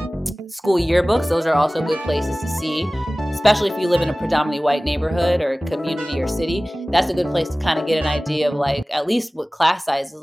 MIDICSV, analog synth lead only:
0, 0, Header, 1, 2, 480
1, 0, Start_track
1, 0, Key_signature, 2, "major"
1, 0, Tempo, 508475
1, 1081, Time_signature, 4, 2, 24, 8
1, 8333, End_track
2, 0, Start_track
2, 0, Title_t, "Analog synth lead"
2, 0, Program_c, 0, 81
2, 1093, Note_on_c, 0, 74, 104
2, 1329, Note_on_c, 0, 76, 93
2, 1343, Note_off_c, 0, 74, 0
2, 1578, Note_on_c, 0, 78, 106
2, 1593, Note_off_c, 0, 76, 0
2, 1752, Note_on_c, 0, 83, 88
2, 1767, Note_off_c, 0, 78, 0
2, 1813, Note_on_c, 0, 81, 124
2, 1827, Note_off_c, 0, 83, 0
2, 2431, Note_on_c, 0, 85, 123
2, 2445, Note_off_c, 0, 81, 0
2, 2767, Note_on_c, 0, 83, 120
2, 2781, Note_off_c, 0, 85, 0
2, 3000, Note_off_c, 0, 83, 0
2, 3006, Note_on_c, 0, 81, 120
2, 3227, Note_off_c, 0, 81, 0
2, 3249, Note_on_c, 0, 83, 104
2, 3469, Note_off_c, 0, 83, 0
2, 3486, Note_on_c, 0, 81, 99
2, 4646, Note_off_c, 0, 81, 0
2, 8333, End_track
0, 0, End_of_file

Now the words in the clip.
school yearbooks those are also good places to see especially if you live in a predominantly white neighborhood or community or city that's a good place to kind of get an idea of like at least what class sizes